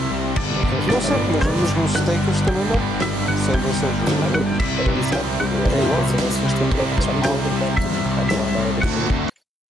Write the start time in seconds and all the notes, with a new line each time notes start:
Already playing: C3 G3 C4 E4 G4 E5 A5 C6
0.11 C2 C3 G3 C4 G4
0.36 G1 G2 D3 G3 B3 D4 D5 B5 D6, kick, crash
0.63 G1 G2 D3 G3 B3, kick
0.89 G1 G2 D3 G3 D5, snare, open hi-hat
1.15 G1 G2 D3 G3 B3
1.41 C2 G2 D3 G3 D4 D5, kick, open hi-hat
1.56 snare
1.69 G1 G2 D3 G3
1.94 G1 G2 D3 G3 D4 F#5, snare, open hi-hat
2.21 G1 G2 D3 G3
2.47 G1 G2 D3 G3 B3 D4 G5, kick, open hi-hat
2.74 G1 G2 D3 G3 B3, kick
3.00 G1 G2 D3 G3 E5, snare, open hi-hat
3.27 G1 G2 D3 G3 B3 F#5
3.53 C2 G2 D3 D4 G5, kick, open hi-hat
3.57 G3
3.67 snare
3.80 G1 G2 D3 G3
4.07 G1 G2 D3 G3 D4, snare, open hi-hat
4.34 G1 G2 D3 G3 F#4 F#5
4.47 G5
4.59 C2 C3 G3 C4 E4 E5 C6, kick, crash
4.86 C2 C3 G3 C4, kick
5.12 C2 C3 G3 C4 G5, snare, open hi-hat, tambourine
5.40 C2 C3 G3 C4 G5
5.65 E2 C3 G3 C4 E4, kick, open hi-hat
5.80 snare
5.92 C2 C3 G3 C4 G4
6.18 C2 C3 G3 C4 E4, snare, open hi-hat, tambourine
6.44 C2 C3 G3 C4 G4
6.71 C2 C3 G3 C4 E4 A5, kick, open hi-hat
6.97 C2 C3 G3 C4, kick
7.23 C2 C3 G3 C4 G5, snare, open hi-hat, tambourine
7.51 C2 C3 G3 C4
7.77 E2 C3 G3 C4 E4 E5, kick, open hi-hat
7.92 snare
8.04 C2 C3 G3 C4 G4
8.29 C2 C3 G3 C4 E4 E5, snare, open hi-hat, tambourine
8.57 C2 C3 G3 C4 G4
8.82 D2 D3 F#3 A3 C4 D4 F#4 D5 F#5, kick, crash
9.09 D2 D3 A3 C4 D4, kick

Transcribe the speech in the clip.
não tens Não certo, mas, mas nos stakers também não. Percebes? Ou seja, Claro, eh, Exato, É igual, sentido, aspecto é que parece-me a malta, enquanto pá, não andar a dormir